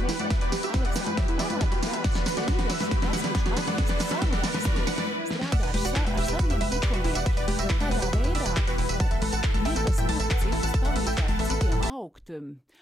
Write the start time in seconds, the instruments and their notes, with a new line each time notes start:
Already playing: analog synth pad E3 G3 B3 F#4 G4, riser
0.09 analog synth bass E1, synth arpeggio sound E4, supersaw synth B4, snare, open hi-hat, tambourine
0.19 analog synth bass E1, supersaw synth D5 F#5, synth arpeggio sound E5, closed hi-hat, tambourine, high conga
0.30 supersaw synth B4, synth arpeggio sound E5, kick, snare, closed hi-hat, tambourine
0.41 analog synth bass E1, supersaw synth B4 D5, synth arpeggio sound B4, closed hi-hat, tambourine
0.52 analog synth bass E1, synth arpeggio sound G4, supersaw synth B4, snare, open hi-hat, tambourine
0.63 analog synth bass E1, synth arpeggio sound F#4, supersaw synth G4 E5, closed hi-hat, tambourine
0.74 synth arpeggio sound E4, supersaw synth B4, kick, snare, closed hi-hat, tambourine
0.85 analog synth bass E1, supersaw synth D5 F#5, synth arpeggio sound E5, closed hi-hat, tambourine
0.96 analog synth bass E1, synth arpeggio sound B4, supersaw synth B4, snare, open hi-hat, tambourine
1.06 analog synth bass E1, synth arpeggio sound G4, supersaw synth B4, closed hi-hat, tambourine, high conga
1.17 synth arpeggio sound F#4, supersaw synth G4 E5, kick, snare, closed hi-hat, tambourine
1.28 analog synth bass E2, synth arpeggio sound E4, supersaw synth B4, closed hi-hat, tambourine
1.39 analog synth bass F#1, supersaw synth B4 D5, synth arpeggio sound E5, snare, open hi-hat, tambourine
1.50 analog synth bass E1, supersaw synth B4, synth arpeggio sound B4, closed hi-hat, tambourine, high conga
1.61 synth arpeggio sound G4, supersaw synth B4, kick, snare, closed hi-hat, tambourine
1.72 analog synth bass E1, synth arpeggio sound F#4, supersaw synth G4 B4, closed hi-hat, tambourine
1.83 analog synth bass E1, synth arpeggio sound E4, supersaw synth B4, snare, open hi-hat, tambourine
1.93 analog synth bass E1, supersaw synth B4, synth arpeggio sound E5, closed hi-hat, tambourine
2.04 analog synth pad D3 F#3 B3 B4, supersaw synth D5 F#5, synth arpeggio sound F#5, kick, snare, closed hi-hat, tambourine
2.15 analog synth bass B1, supersaw synth B4, synth arpeggio sound D5, snare, closed hi-hat, tambourine
2.26 analog synth bass B1, supersaw synth B4, synth arpeggio sound B4, snare, open hi-hat, tambourine
2.37 analog synth bass B1, synth arpeggio sound F#4, supersaw synth D5 F#5, snare, closed hi-hat, tambourine
2.48 synth arpeggio sound D4, supersaw synth B4, kick, snare, closed hi-hat, tambourine
2.59 analog synth bass B1, supersaw synth B4, synth arpeggio sound F#5, snare, closed hi-hat, tambourine
2.69 analog synth bass B1, supersaw synth B4 E5, synth arpeggio sound D5, snare, open hi-hat, tambourine
2.80 analog synth bass B1, supersaw synth B4, synth arpeggio sound B4, snare, closed hi-hat, tambourine, high conga
2.91 synth arpeggio sound F#4, supersaw synth B4, kick, snare, closed hi-hat, tambourine
3.02 analog synth bass F#1, synth arpeggio sound D4, supersaw synth B4 E5, snare, closed hi-hat, tambourine, high conga
3.13 analog synth bass C2, supersaw synth B4, synth arpeggio sound F#5, snare, open hi-hat, tambourine, high conga
3.24 analog synth bass B1, supersaw synth B4, synth arpeggio sound D5, snare, closed hi-hat, tambourine
3.35 synth arpeggio sound B4, supersaw synth B4 D5, kick, snare, closed hi-hat, tambourine
3.46 analog synth bass B1, synth arpeggio sound F#4, supersaw synth B4, snare, closed hi-hat, tambourine
3.57 analog synth bass B1, synth arpeggio sound D4, supersaw synth B4, snare, open hi-hat, tambourine
3.67 analog synth bass B1, supersaw synth D5 F#5, synth arpeggio sound F#5, snare, closed hi-hat, tambourine, high conga
3.78 supersaw synth B4, synth arpeggio sound F#5, kick, snare, closed hi-hat, tambourine
3.89 analog synth bass B1, supersaw synth B4 D5, synth arpeggio sound D5, snare, closed hi-hat, tambourine
4.00 analog synth bass B1, synth arpeggio sound B4, supersaw synth B4, snare, open hi-hat, tambourine
4.11 analog synth bass B1, synth arpeggio sound F#4, supersaw synth B4 E5, snare, closed hi-hat, tambourine
4.22 synth arpeggio sound D4, supersaw synth B4, kick, snare, closed hi-hat, tambourine
4.33 analog synth bass B1, supersaw synth D5 F#5, synth arpeggio sound F#5, snare, closed hi-hat, tambourine
4.43 analog synth bass B1, supersaw synth B4, synth arpeggio sound D5, snare, open hi-hat, tambourine
4.54 analog synth bass B1, synth arpeggio sound B4, supersaw synth B4, snare, closed hi-hat, tambourine, high conga
4.65 synth arpeggio sound F#4, supersaw synth B4 D5, kick, snare, closed hi-hat, tambourine, swell
4.76 analog synth bass F#1, synth arpeggio sound D4, supersaw synth B4, snare, closed hi-hat, tambourine
4.87 analog synth bass C2, supersaw synth D4 B4, synth arpeggio sound F#5, snare, open hi-hat, tambourine
4.98 analog synth bass B1, supersaw synth B4, synth arpeggio sound D5, snare, closed hi-hat, tambourine, high conga
5.31 snare
5.41 snare
5.52 analog synth pad E3 G3 B3 F#4 G4, supersaw synth D5 F#5, synth arpeggio sound E5, synth pluck F#5, kick, closed hi-hat, tambourine, crash
5.63 analog synth bass E1, synth pluck B4, synth arpeggio sound B4, supersaw synth B4, closed hi-hat, tambourine
5.74 analog synth bass E1, synth arpeggio sound G4, synth pluck B4, supersaw synth B4, open hi-hat, high conga
5.85 analog synth bass E1, synth arpeggio sound F#4, supersaw synth D5 F#5, synth pluck F#5, closed hi-hat, tambourine
5.96 synth arpeggio sound E4, synth pluck B4, supersaw synth B4, kick, clap, closed hi-hat, tambourine
6.06 analog synth bass E1, synth pluck B4, supersaw synth B4, synth arpeggio sound E5, closed hi-hat, tambourine, high conga
6.17 analog synth bass E1, supersaw synth G4 E5, synth arpeggio sound B4, synth pluck E5, open hi-hat
6.28 analog synth bass E1, synth arpeggio sound G4, synth pluck B4, supersaw synth B4, closed hi-hat, tambourine
6.39 synth arpeggio sound F#4, synth pluck B4, supersaw synth B4, kick, closed hi-hat, tambourine
6.50 analog synth bass E2, synth arpeggio sound E4, supersaw synth G4 E5, synth pluck E5, closed hi-hat, tambourine
6.61 analog synth bass F#1, synth pluck B4, supersaw synth B4, synth arpeggio sound E5, open hi-hat, high conga
6.72 analog synth bass E1, synth pluck B4, synth arpeggio sound B4, supersaw synth B4, closed hi-hat, tambourine
6.83 synth arpeggio sound G4, supersaw synth B4 D5, synth pluck D5, kick, clap, closed hi-hat, tambourine
6.93 analog synth bass E1, synth arpeggio sound F#4, synth pluck B4, supersaw synth B4, closed hi-hat, tambourine
7.04 analog synth bass E1, synth arpeggio sound E4, supersaw synth B4, synth pluck B4, open hi-hat
7.15 analog synth bass E1, supersaw synth D5 F#5, synth arpeggio sound E5, synth pluck F#5, closed hi-hat, tambourine
7.26 supersaw synth B4, synth pluck B4, synth arpeggio sound E5, kick, closed hi-hat, tambourine
7.37 analog synth bass E1, synth arpeggio sound B4, supersaw synth B4 D5, synth pluck D5, closed hi-hat, tambourine
7.48 analog synth bass E1, synth arpeggio sound G4, synth pluck B4, supersaw synth B4, open hi-hat, high conga
7.59 analog synth bass E1, synth arpeggio sound F#4, supersaw synth G4 E5, synth pluck E5, closed hi-hat, tambourine
7.69 synth arpeggio sound E4, supersaw synth B4, synth pluck B4, kick, clap, closed hi-hat, tambourine
7.80 analog synth bass E1, supersaw synth D5 F#5, synth arpeggio sound E5, synth pluck F#5, closed hi-hat, tambourine, high conga
7.91 analog synth bass E1, synth pluck B4, synth arpeggio sound B4, supersaw synth B4, open hi-hat
8.02 analog synth bass E1, synth arpeggio sound G4, synth pluck B4, supersaw synth B4, closed hi-hat, tambourine
8.13 synth arpeggio sound F#4, supersaw synth G4 E5, synth pluck E5, kick, closed hi-hat, tambourine
8.24 analog synth bass E2, synth arpeggio sound E4, synth pluck B4, supersaw synth B4, closed hi-hat, tambourine
8.35 analog synth bass F#1, supersaw synth B4 D5, synth pluck D5, synth arpeggio sound E5, open hi-hat
8.46 analog synth bass E1, synth pluck B4, synth arpeggio sound B4, supersaw synth B4, closed hi-hat, tambourine
8.56 synth arpeggio sound G4, supersaw synth B4, kick, clap, closed hi-hat, tambourine
8.67 analog synth bass E1, synth arpeggio sound F#4, supersaw synth G4 B4, synth pluck B4, closed hi-hat, tambourine
8.78 analog synth bass E1, synth arpeggio sound E4, synth pluck B4, supersaw synth B4, open hi-hat
8.89 analog synth bass E1, synth pluck B4, supersaw synth B4, synth arpeggio sound E5, closed hi-hat, tambourine
9.00 analog synth pad A3 A4 B4, supersaw synth F#5 A5, synth pluck A5, synth arpeggio sound A5, kick, closed hi-hat, tambourine
9.11 analog synth bass A1, supersaw synth A4, synth pluck A4, synth arpeggio sound E5, closed hi-hat, tambourine
9.21 analog synth bass A1, synth pluck A4, supersaw synth A4, synth arpeggio sound B4, open hi-hat, high conga
9.32 analog synth bass A1, synth arpeggio sound A4, supersaw synth F#5 A5, synth pluck A5, closed hi-hat, tambourine
9.43 synth arpeggio sound E4, synth pluck A4, supersaw synth A4, kick, clap, closed hi-hat, tambourine
9.54 analog synth bass A1, synth pluck A4, supersaw synth A4, synth arpeggio sound A5, closed hi-hat, tambourine, high conga
9.65 analog synth bass A1, supersaw synth E5 G5, synth arpeggio sound E5, synth pluck G5, open hi-hat
9.76 analog synth bass A1, supersaw synth A4, synth pluck A4, synth arpeggio sound B4, closed hi-hat, tambourine
9.87 supersaw synth A4, synth pluck A4, synth arpeggio sound A4, kick, closed hi-hat, tambourine
9.98 analog synth bass A2, synth arpeggio sound E4, supersaw synth E5 G5, synth pluck G5, closed hi-hat, tambourine
10.09 analog synth bass B1, supersaw synth A4, synth pluck A4, synth arpeggio sound A5, open hi-hat, high conga
10.19 analog synth bass A1, supersaw synth A4, synth pluck A4, synth arpeggio sound E5, closed hi-hat, tambourine
10.30 supersaw synth A4 F#5, synth arpeggio sound B4, synth pluck F#5, kick, clap, closed hi-hat, tambourine
10.41 analog synth bass A1, synth pluck A4, supersaw synth A4, synth arpeggio sound A4, closed hi-hat, tambourine
10.52 analog synth bass A1, synth arpeggio sound E4, synth pluck A4, supersaw synth A4, open hi-hat
10.63 analog synth bass A1, supersaw synth F#5 A5, synth pluck A5, synth arpeggio sound A5, closed hi-hat, tambourine
10.74 synth pluck A4, supersaw synth A4, synth arpeggio sound A5, kick, closed hi-hat, tambourine
10.85 analog synth bass A1, supersaw synth A4 F#5, synth arpeggio sound E5, synth pluck F#5, closed hi-hat, tambourine
10.96 analog synth bass A1, synth pluck A4, supersaw synth A4, synth arpeggio sound B4, open hi-hat, high conga
11.06 analog synth bass A1, synth arpeggio sound A4, supersaw synth E5 G5, synth pluck G5, closed hi-hat, tambourine
11.17 synth arpeggio sound E4, synth pluck A4, supersaw synth A4, kick, clap, closed hi-hat, tambourine
11.28 analog synth bass A1, supersaw synth F#5 A5, synth pluck A5, synth arpeggio sound A5, closed hi-hat, tambourine, high conga
11.39 analog synth bass A1, synth pluck A4, supersaw synth A4, synth arpeggio sound E5, open hi-hat
11.50 analog synth bass A1, synth pluck A4, supersaw synth A4, synth arpeggio sound B4, closed hi-hat, tambourine
11.61 synth arpeggio sound A4, supersaw synth A4 F#5, synth pluck F#5, kick, closed hi-hat, tambourine
11.72 analog synth bass A2, synth arpeggio sound E4, supersaw synth A4, synth pluck A4, closed hi-hat, tambourine
11.83 analog synth bass A1, supersaw synth G4 E5, synth pluck E5, synth arpeggio sound A5, open hi-hat